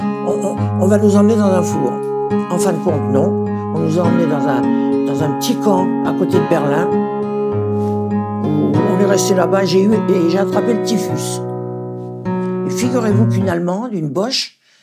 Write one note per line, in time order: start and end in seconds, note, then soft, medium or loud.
0.00 0.59 C#3 medium
0.00 1.14 G#3 medium
0.00 0.29 G#4 medium
0.30 1.44 G#4 soft
0.57 1.73 G#2 medium
1.15 2.30 G#3 medium
1.44 2.31 G#4 medium
1.71 2.88 C#3 medium
2.30 3.46 G#3 medium
2.30 2.60 G#4 medium
2.60 3.76 G#4 soft
2.88 4.03 G#2 medium
3.46 4.04 G#3 medium
3.76 4.07 G#4 medium
4.04 5.19 C#3 medium
4.04 4.62 A#3 medium
4.04 6.32 C#4 medium
4.04 4.63 F4 medium
4.04 4.92 G#4 medium
4.63 5.77 A#3 medium
4.63 6.04 F4 medium
4.92 6.34 G#4 medium
5.19 6.31 C#3 medium
5.78 6.32 A#3 medium
6.05 6.31 F4 medium
6.33 7.51 C#3 medium
6.33 6.90 G#3 medium
6.33 8.71 C#4 medium
6.33 6.92 F4 medium
6.33 7.21 G#4 medium
6.92 8.09 G#3 medium
6.92 8.43 F4 medium
7.22 8.74 G#4 medium
7.52 8.73 G#2 medium
8.11 8.69 G#3 soft
8.44 8.71 F4 soft
8.74 11.06 B2 medium
8.74 9.92 F#3 medium
8.74 10.52 D#4 medium
8.74 10.52 F#4 medium
8.74 10.54 B4 medium
9.92 12.24 F#3 medium
10.52 13.52 D#4 medium
10.52 11.07 F#4 medium
10.52 13.14 B4 medium
11.09 12.81 B2 medium
12.25 13.40 F#3 medium
12.82 13.10 B2 medium
13.11 13.39 A#2 medium
13.41 13.52 G#2 medium